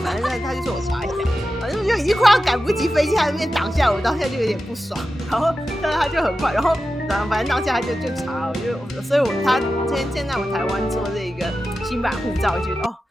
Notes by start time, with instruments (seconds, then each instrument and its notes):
Already playing: tonewheel organ E2 F#4, hollow-body jazz guitar A3 C#4 G#4 B4
0.18 ride
0.29 tonewheel organ D2 F4, kick, ride
0.65 tonewheel organ C2, kick, snare, hi-hat pedal, ride
0.89 kick, ride
1.01 tonewheel organ G1 G4, kick, ride
1.25 tonewheel organ G1 A#4, kick, crash
1.36 tonewheel organ A#1, hollow-body jazz guitar F3 B3 D#4, hi-hat pedal
1.61 ride
1.72 tonewheel organ C2, hollow-body jazz guitar G3 B3 E4, kick, ride
2.08 tonewheel organ B1 F#4, kick, snare, hi-hat pedal, ride
2.31 ride
2.43 tonewheel organ D2 G4, kick, ride
2.68 hollow-body jazz guitar G3 B3 E4, tonewheel organ A4
2.79 tonewheel organ E2, kick, snare, hi-hat pedal, ride
3.00 tonewheel organ F#4, ride
3.07 tonewheel organ G4
3.16 tonewheel organ F#2, kick, ride
3.20 tonewheel organ E4
3.39 hollow-body jazz guitar F#3 C4 E4 A4
3.51 tonewheel organ E2, kick, snare, hi-hat pedal, ride
3.75 kick, crash
3.80 tonewheel organ F#4
3.87 tonewheel organ D2
4.23 tonewheel organ A2, kick, snare, hi-hat pedal, ride
4.47 hollow-body jazz guitar G3 D4 E4 B4, ride
4.59 tonewheel organ G2, kick, ride
4.95 tonewheel organ D2, hollow-body jazz guitar E3 B3 D4, kick, snare, hi-hat pedal, ride
5.19 snare, ride
5.31 tonewheel organ B1, hollow-body jazz guitar E3 B3 D4, kick, ride
5.57 tonewheel organ D4
5.67 tonewheel organ G1 G4, kick, snare, hi-hat pedal, ride
5.91 tonewheel organ B4, ride
6.03 tonewheel organ G#1 A#4, kick, ride
6.28 tonewheel organ F#4
6.39 tonewheel organ A#1 G#4, hollow-body jazz guitar E3 A#3 D4 G#4, kick, snare, hi-hat pedal, ride
6.62 tonewheel organ E4, ride
6.74 tonewheel organ B1 D4, kick, ride
7.00 tonewheel organ D#4
7.10 tonewheel organ C#2 E4, kick, snare, hi-hat pedal, ride
7.34 tonewheel organ F#4, ride
7.46 tonewheel organ D#2 G4, kick, ride
7.70 tonewheel organ D#2 F4
7.82 tonewheel organ F2, kick, snare, hi-hat pedal, ride
7.87 tonewheel organ D#4
8.07 tonewheel organ C4, ride
8.18 tonewheel organ G2, hollow-body jazz guitar D#3 G3 C4 F4, kick, ride
8.54 tonewheel organ A#2, hollow-body jazz guitar D#3 G3 C4 F4, kick, snare, hi-hat pedal, ride
8.90 tonewheel organ C3, kick, ride
9.25 tonewheel organ G2 G4, kick, snare, hi-hat pedal, ride
9.30 tonewheel organ G3 D4 E4
9.38 snare
9.48 tonewheel organ G2 A#3 E4 G4 A#4, snare, ride
9.61 tonewheel organ E2, kick, ride
9.84 hollow-body jazz guitar E3 A#3 D4
9.97 tonewheel organ C2, kick, snare, hi-hat pedal, ride
10.20 ride
10.32 tonewheel organ B1 G3 G4, kick, ride
10.59 tonewheel organ A3 D4 F#4 A4
10.68 tonewheel organ A1, kick, snare, hi-hat pedal, ride
10.92 ride
11.05 tonewheel organ B1, kick, ride
11.40 tonewheel organ A1, hollow-body jazz guitar F#3 A3 D4, kick, snare, hi-hat pedal, ride
11.45 tonewheel organ B4
11.65 tonewheel organ G#4, ride
11.76 tonewheel organ F1, kick, ride
11.80 tonewheel organ A4
12.03 tonewheel organ C4
12.12 tonewheel organ G1, kick, snare, hi-hat pedal, ride
12.17 tonewheel organ D#4
12.36 tonewheel organ G4, kick, ride
12.48 tonewheel organ D2, kick, ride
12.53 tonewheel organ A4
12.76 tonewheel organ G4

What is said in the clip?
反正他就说我查一下，反正就已经快要赶不及飞机，他那边挡下我，当下就有点不爽。然后但他就很快，然后然后反正当下他就就查，我就所以我他现现在我们台湾做这个新版护照，我觉得哦。”